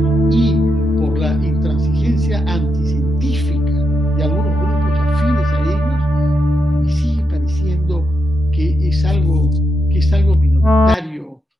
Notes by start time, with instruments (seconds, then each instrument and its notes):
Already playing: synth drone D2 D3, analog synth pad D3 A3 E4
2.66 analog synth pad D4
9.51 synth drone D2 D3
10.59 duduk A3